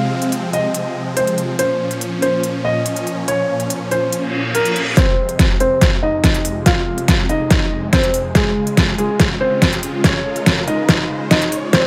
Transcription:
Already playing: C3 F3 G#3 C4 F5
0.22 closed hi-hat
0.32 closed hi-hat
0.53 D#5, closed hi-hat
0.74 closed hi-hat
1.17 C5, closed hi-hat
1.27 closed hi-hat
1.38 closed hi-hat
1.59 A#2 C#4 C5, closed hi-hat
1.91 closed hi-hat
2.01 closed hi-hat
2.22 C5, closed hi-hat
2.43 closed hi-hat
2.65 D#5
2.86 closed hi-hat
2.96 closed hi-hat
3.07 closed hi-hat
3.28 C#5, closed hi-hat
3.60 closed hi-hat
3.70 closed hi-hat
3.91 C5, closed hi-hat
4.12 closed hi-hat, reverse cymbal
4.55 A#4, closed hi-hat
4.65 closed hi-hat
4.76 closed hi-hat
4.97 F2 C3 G#3 C4 C5, kick, snare, closed hi-hat, riser
5.29 closed hi-hat
5.39 kick, snare, closed hi-hat
5.60 C4 C5, closed hi-hat
5.81 kick, snare, closed hi-hat
6.03 D#4 D#5
6.24 kick, snare, closed hi-hat
6.34 closed hi-hat
6.45 open hi-hat
6.66 F4 F5, kick, snare, closed hi-hat
6.98 closed hi-hat
7.08 kick, snare, closed hi-hat
7.29 D#4 D#5, closed hi-hat
7.50 kick, snare, closed hi-hat
7.93 C4 C5, kick, snare, closed hi-hat
8.03 closed hi-hat
8.14 open hi-hat
8.35 C#3 G#3 F4 G#4, kick, snare, closed hi-hat
8.67 closed hi-hat
8.77 kick, snare, closed hi-hat
8.98 G#3 G#4, closed hi-hat
9.20 kick, snare, closed hi-hat
9.41 C4 C5
9.62 kick, snare, closed hi-hat
9.72 closed hi-hat
9.83 open hi-hat
10.04 C#4 C#5, kick, snare, closed hi-hat
10.36 closed hi-hat
10.46 kick, snare, closed hi-hat
10.68 D#4 D#5, open hi-hat
10.89 kick, snare, closed hi-hat
11.31 D#4 D#5, kick, snare, closed hi-hat
11.42 closed hi-hat
11.52 open hi-hat
11.73 C3 F3 C4 C5, kick, snare, closed hi-hat

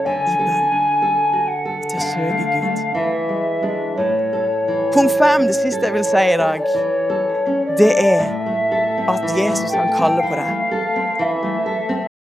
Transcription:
0.06 D3 G#5
0.39 A4
0.71 D4
1.02 A4
1.33 F#4
1.48 F#5
1.65 A4
1.97 D3 F#5
2.01 F5
2.29 A3
2.62 A3 D4
2.95 E3 E5
3.29 G#3
3.62 G#3 D4
3.97 A2 C#5
4.33 A4
4.68 E3
5.03 A4
5.38 C#4
5.72 A4
6.05 E3
6.39 A4
6.59 D5
6.64 C#5
6.74 E3
7.10 A4
7.46 C#4
7.66 D5
7.83 A4
8.19 A2 E5
8.46 A3
8.72 A4
8.98 C4
9.23 E3
9.48 A3
9.71 A4 G5
9.99 C4
10.20 E3 F5
10.47 A3
10.71 A4
10.96 C4
11.18 E3 E5 F5
11.43 A3
11.66 A4
11.89 C4

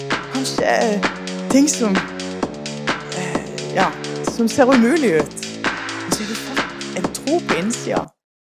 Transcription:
Already playing: C#2
0.00 closed hi-hat
0.12 kick, clap, closed hi-hat
0.23 closed hi-hat
0.35 open hi-hat, ride
0.47 closed hi-hat
0.58 F#2, kick, closed hi-hat
0.70 closed hi-hat
0.81 open hi-hat, ride
0.93 closed hi-hat
1.04 kick, clap, closed hi-hat
1.16 closed hi-hat
1.27 open hi-hat, ride
1.39 closed hi-hat
1.50 kick, closed hi-hat
1.62 closed hi-hat
1.73 open hi-hat, ride
1.85 closed hi-hat
1.96 kick, clap, closed hi-hat
2.08 closed hi-hat
2.20 open hi-hat, ride
2.31 closed hi-hat
2.43 D2, kick, closed hi-hat
2.54 closed hi-hat
2.66 open hi-hat, ride
2.77 closed hi-hat
2.89 kick, clap, closed hi-hat
3.00 closed hi-hat
3.12 open hi-hat, ride
3.23 closed hi-hat
3.35 kick, closed hi-hat
3.47 closed hi-hat
3.58 open hi-hat, ride
3.70 closed hi-hat
3.81 kick, clap, closed hi-hat
3.93 closed hi-hat
4.04 open hi-hat, ride
4.16 closed hi-hat
4.27 A1, kick, closed hi-hat
4.39 closed hi-hat
4.50 open hi-hat, ride
4.62 closed hi-hat
4.73 kick, clap, closed hi-hat
4.85 closed hi-hat
4.96 open hi-hat, ride
5.08 closed hi-hat
5.20 kick, closed hi-hat
5.31 closed hi-hat
5.43 open hi-hat, ride
5.54 closed hi-hat
5.66 kick, clap, closed hi-hat
5.77 closed hi-hat
5.89 open hi-hat, ride
6.00 closed hi-hat
6.12 C#2, kick, closed hi-hat, crash
6.24 closed hi-hat
6.35 open hi-hat, ride
6.47 closed hi-hat
6.58 kick, clap, closed hi-hat
6.70 closed hi-hat
6.81 open hi-hat, ride
6.93 closed hi-hat
7.04 kick, closed hi-hat
7.16 closed hi-hat
7.27 open hi-hat, ride
7.39 closed hi-hat
7.50 kick, clap, closed hi-hat
7.62 closed hi-hat
7.73 open hi-hat, ride
7.85 closed hi-hat
7.96 F#2, kick, closed hi-hat

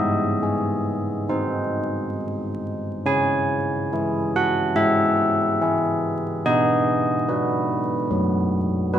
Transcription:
Already playing: G#3 D#5
0.43 G#4
1.29 D#4 C5
3.06 C#4 G#5
3.93 E4 G#4
4.36 F#5
4.75 G#3 E5
5.61 E4 G#4
6.46 B3 D#5
7.29 F#4 B4
8.11 F#3
8.94 F#4 B4

